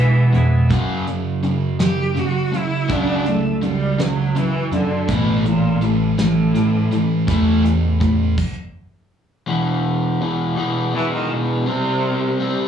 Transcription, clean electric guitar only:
0.00 0.35 E2 medium
0.00 0.35 B2 medium
0.00 0.36 E3 medium
0.00 0.35 G#3 medium
0.00 0.34 B3 medium
0.00 0.33 E4 medium
0.35 0.70 E3 medium
0.35 0.70 G#3 medium
0.35 0.69 B3 medium
0.35 0.69 E4 medium

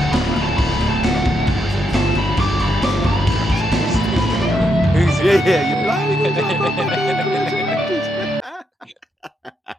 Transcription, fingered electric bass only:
0.12 0.32 D1 medium
0.35 0.55 D1 medium
0.58 0.77 D1 medium
0.80 0.99 D1 medium
1.03 1.22 D1 medium
1.26 1.45 D1 medium
1.48 1.86 G1 loud
1.92 2.12 G1 loud
2.16 2.35 G1 loud
2.37 2.56 G1 medium
2.61 2.80 G1 loud
2.82 3.01 G1 medium
3.04 3.24 G1 medium
3.27 3.65 A1 loud
3.72 3.91 A1 loud
3.94 4.13 A1 medium
4.16 4.35 A1 medium
4.39 4.58 A1 medium
4.60 4.80 A1 medium
4.82 5.02 C#2 medium

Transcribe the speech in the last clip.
They come around the corner, and you'd be like, "Well, why is it the size of a chicken? This isn't what Jurassic who's a good little me." boy? Who's a Yeah, good yeah. You'd be like, "Oh, yes, I got back velociraptors."